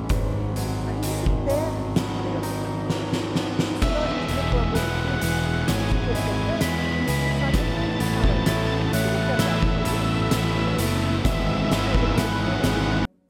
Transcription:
Already playing: G#3 C#4 E4 C#5
0.09 G#1 G#2 B4, kick, closed hi-hat
0.56 F#3, closed hi-hat
1.03 D#3, closed hi-hat
1.26 kick
1.50 F#3 D#5, closed hi-hat
1.96 B3, snare, closed hi-hat
2.43 D#4, closed hi-hat
2.90 F#3 B4, snare
3.13 snare
3.35 B3, snare
3.59 snare
3.82 E1 E3 G#3 B3 E4 G#4 B4 E5 B5, kick, snare, crash
3.90 E5
3.98 E5
4.05 E5
4.12 E5
4.19 E5
4.26 E1 E3 G#3 B3 E4 G#4 E5, closed hi-hat
4.34 E5
4.42 E5
4.48 E5, kick
4.56 E5
4.64 E5
4.75 E1 E3 G#3 B3 E4 G#4 B4 F#5, snare, closed hi-hat
4.83 F#5
4.90 F#5
5.00 F#5
5.08 F#5
5.15 F#5
5.21 E1 E3 G#3 B3 E4 G#4 F#5, closed hi-hat
5.32 F#5
5.39 F#5
5.46 F#5
5.55 F#5
5.62 F#5
5.68 G#1 E3 G#3 B3 E4 G#4 C#5 G#5, snare, closed hi-hat
5.75 G#5
5.83 G#5
5.91 G#5, kick
5.98 G#5
6.05 G#5
6.12 E3 G#3 B3 E4 G#4 D#5 G#5, closed hi-hat
6.20 G#5
6.27 G#5
6.35 G#5
6.42 G#5
6.50 G#5
6.61 E2 E3 G#3 B3 E4 G#4 B5, snare, closed hi-hat
6.70 B5
6.78 B5
6.85 B5
6.93 B5
7.01 B5
7.07 C#2 E3 G#3 B3 E4 G#4 B4 B5, closed hi-hat
7.17 B5
7.25 B5
7.32 B5
7.41 B5
7.49 B5
7.54 A1 A3 B3 E4 A4 B4 A5, kick, snare, closed hi-hat
7.61 A5
7.68 A5
7.77 A5
7.83 A5
7.91 A5
8.00 A1 A3 B3 E4 A4 A5, closed hi-hat
8.08 A5
8.14 A5
8.22 A5, kick
8.30 A5
8.37 A5
8.45 A1 A3 B3 E4 A4 A5, snare, closed hi-hat
8.52 A5
8.59 A5
8.67 A5
8.74 A5
8.82 A5
8.93 A1 A3 B3 E4 A4 C#5 F#5, closed hi-hat
9.01 F#5
9.09 F#5
9.15 F#5
9.23 F#5
9.30 F#5
9.39 A1 A3 B3 E4 A4 E5, snare, closed hi-hat
9.47 E5
9.55 E5
9.62 E5, kick
9.70 E5
9.77 E5
9.85 A1 A3 B3 E4 A4 E5, closed hi-hat
9.93 E5
10.00 E5
10.07 E5
10.15 E5
10.22 E5
10.29 A1 A3 B3 E4 A4 B4 E5, snare, closed hi-hat
10.37 E5
10.44 E5
10.52 E5
10.59 E5
10.67 E5
10.78 F#1 A3 B3 E4 A4, closed hi-hat
11.25 G#1 G#2 E3 G#3 B3 E4 G#4 E5, kick, snare, closed hi-hat
11.33 E5
11.40 E5
11.48 E5
11.57 E5
11.65 E5
11.71 G#1 G#2 E3 G#3 B3 E4 G#4 E5, snare, closed hi-hat
11.81 E5
11.87 E5
11.95 E5, kick
12.04 E5
12.13 E5
12.17 G#1 G#2 E3 G#3 B3 E4 G#4 B4 F#5, snare, closed hi-hat
12.26 F#5
12.33 F#5
12.40 F#5
12.48 F#5
12.55 F#5
12.62 G#1 G#2 E3 G#3 B3 E4 G#4 F#5, snare, closed hi-hat
12.70 F#5
12.76 F#5
12.84 F#5
12.92 F#5
12.99 F#5

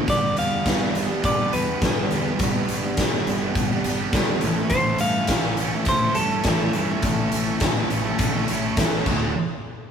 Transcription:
0.08 G1 G2 D3 G3 B3 D4 G4 D5, kick, closed hi-hat
0.36 E2 G3 B3 D4 G4 F5, closed hi-hat
0.51 G3 B3 D4 G4
0.65 G1 G2 D3 G3 B3 D4 G4, kick, snare, closed hi-hat
0.81 G3 B3 D4 G4
0.94 G3 B3 D4, muted steel-string acoustic guitar stroke, closed hi-hat
0.98 G4
1.11 G3 B3 D4 G4
1.24 G2 D5, kick, closed hi-hat
1.39 G3 B3 D4 G4
1.53 E2 G3 B3 D4 G4 B4, closed hi-hat
1.67 G3 B3 D4 G4
1.82 G1 G2 D3 G3 B3 D4 G4, kick, snare, closed hi-hat
1.97 G3 B3 D4 G4
2.11 E2 G3 B3 D4 G4, closed hi-hat
2.26 G3 B3 D4 G4
2.39 G1 G2 D3 G3 B3, kick, closed hi-hat
2.43 D4 G4
2.68 G1 G3 B3 D4 G4, closed hi-hat
2.83 G3 B3 D4 G4
2.97 G1 G2 D3 G3 B3 D4 G4, kick, snare, closed hi-hat
3.12 G3 B3 D4 G4
3.27 G1 G3 B3 D4 G4, muted steel-string acoustic guitar stroke, closed hi-hat
3.42 G3 B3 D4 G4
3.55 G1, kick, closed hi-hat
3.70 G3 B3 D4 G4
3.84 G1 G3 B3, closed hi-hat
3.88 D4 G4
3.99 G3 B3 D4 G4
4.13 G1 G2 D3 G3 B3 D4 G4, kick, snare, closed hi-hat
4.31 G3 B3 D4 G4
4.41 A1 A2 E3 A3 C#4 E4, closed hi-hat
4.45 A4
4.57 A3 C#4 E4 A4
4.70 A1 A2 E3 A3 C#4 E4 A4 C5, kick, closed hi-hat
4.99 G2 A3 F5, closed hi-hat
5.03 C#4 E4 A4
5.16 A3 C#4 A4
5.27 A1 A2 E3, kick, snare, closed hi-hat
5.31 A3 C#4 E4 A4
5.45 A3 C#4 E4 A4
5.57 A3 C#4, muted steel-string acoustic guitar stroke, closed hi-hat
5.61 E4 A4
5.74 A3 C#4 E4 A4
5.85 A2 C5, kick, snare, closed hi-hat
6.02 A3 C#4 E4 A4
6.15 G2 A3 A4, closed hi-hat
6.19 C#4 E4 A4
6.32 A3 C#4 E4 A4
6.44 A1 A2, kick, snare, closed hi-hat
6.48 E3 A3 C#4 E4 A4
6.58 C#4 E4 A4
6.62 A3
6.73 G2 A3, closed hi-hat
6.77 C#4 E4 A4
6.90 A3 C#4 E4 A4
7.02 A1 A2 E3 A3 C#4 E4, kick, closed hi-hat
7.07 A4
7.32 A1 A3 C#4 E4, closed hi-hat
7.36 A4
7.46 A3 C#4 E4 A4
7.60 A1 A2 E3, kick, snare, closed hi-hat
7.64 A3 C#4 E4 A4
7.77 A3 C#4 E4 A4
7.89 A1 A3 C#4 E4 A4, muted steel-string acoustic guitar stroke, closed hi-hat
8.05 A3 C#4 E4 A4
8.19 A1, kick, snare, closed hi-hat
8.34 A3 C#4 E4 A4
8.48 A1 A3 C#4 E4, closed hi-hat
8.52 A4
8.64 A3 C#4 E4 A4
8.77 A1 A2 E3 A3 C#4, kick, snare, closed hi-hat
8.81 E4 A4
8.92 A3 C#4 E4 A4
9.06 D1 D2 A2 D3 A3 F#4, kick, crash

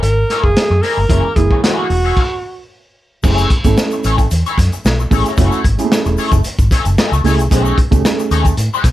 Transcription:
0.03 G#1 A#4, muted clean electric guitar stroke, closed hi-hat
0.30 A#3 E4 G#4 C#5, snare, closed hi-hat
0.44 F#1 G#4, muted clean electric guitar stroke, kick
0.56 muted clean electric guitar stroke, snare, closed hi-hat
0.70 F#2, muted clean electric guitar stroke
0.82 A#3 E4 G#4 A#4 D#5, snare, open hi-hat
0.97 G1, muted clean electric guitar stroke
1.08 F#1 E3 G#3 A#3 C#4 E4 G#4 C#5, kick, closed hi-hat
1.24 muted clean electric guitar stroke
1.36 F#1 E3 G#3 A#3 E4 G#4, muted clean electric guitar stroke, kick, closed hi-hat
1.51 A#3 E4 G#4 C#5, kick
1.63 A#3 E4 F#4 G#4 C#5, snare, closed hi-hat
1.90 E1, muted clean electric guitar stroke, open hi-hat
2.05 A#3 E4 G#4 C#5
2.16 kick, crash
3.23 F#1 A3 C#4 E4 G#4 C#5, kick, crash, shaker
3.38 closed hi-hat, shaker
3.50 kick, closed hi-hat
3.64 G#1 A3 C#4 E4 A4, muted clean electric guitar stroke, kick, closed hi-hat, shaker
3.78 muted clean electric guitar stroke, snare, shaker
3.91 muted clean electric guitar stroke, closed hi-hat, shaker
4.04 A1 A3 E4 G#4 C#5, closed hi-hat, shaker
4.18 muted clean electric guitar stroke, kick, closed hi-hat, shaker
4.31 E2, muted clean electric guitar stroke, closed hi-hat, shaker
4.46 A3 E4 G#4 C#5, closed hi-hat, shaker
4.58 F#2, muted clean electric guitar stroke, kick, snare, closed hi-hat, shaker
4.72 muted clean electric guitar stroke, closed hi-hat, shaker
4.85 B1, muted clean electric guitar stroke, snare, shaker
5.00 muted clean electric guitar stroke, shaker
5.10 A1 A3 C#4 E4 G#4 C#5, kick, open hi-hat, shaker
5.26 A3 E4 G#4 C#5, closed hi-hat, shaker
5.37 F#1 A3 C#4 E4 F#4 G#4 C#5, kick, closed hi-hat, shaker
5.52 closed hi-hat, shaker
5.64 G#1, kick, closed hi-hat
5.77 G#3 C#4 E4 G#4, muted clean electric guitar stroke, closed hi-hat, shaker
5.84 A3
5.92 muted clean electric guitar stroke, snare, shaker
6.06 E1, muted clean electric guitar stroke, closed hi-hat, shaker
6.17 A3 E4 G#4 C#5, open hi-hat, shaker
6.32 F#1, muted clean electric guitar stroke, kick, closed hi-hat, shaker
6.44 muted clean electric guitar stroke, closed hi-hat, shaker
6.59 G#1, kick, closed hi-hat, shaker
6.71 A3 E4 G#4 C#5, kick, snare, closed hi-hat, shaker
6.85 F#1, muted clean electric guitar stroke, closed hi-hat, shaker
6.98 A3 E4 G#4 D#5, snare, shaker
7.12 C#2, muted clean electric guitar stroke, closed hi-hat, shaker
7.24 C#2 A3 C#4 E4 G#4 C#5, snare, open hi-hat, shaker
7.39 C2, muted clean electric guitar stroke, closed hi-hat, shaker
7.50 B1 A3 C#4 D#4 G#4 C#5, kick, closed hi-hat, shaker
7.65 shaker
7.78 kick, closed hi-hat
7.91 C#2 A3 C#4 D#4 G4, muted clean electric guitar stroke, kick, closed hi-hat, shaker
7.99 G#4
8.05 muted clean electric guitar stroke, snare, shaker
8.19 muted clean electric guitar stroke, closed hi-hat, shaker
8.31 D#2 A3 D#4 G#4 C#5, closed hi-hat, shaker
8.45 muted clean electric guitar stroke, kick, closed hi-hat, shaker
8.57 A2, muted clean electric guitar stroke, closed hi-hat, shaker
8.74 A3 D#4 G#4 C#5, shaker
8.84 B2, muted clean electric guitar stroke, kick, snare, closed hi-hat, shaker

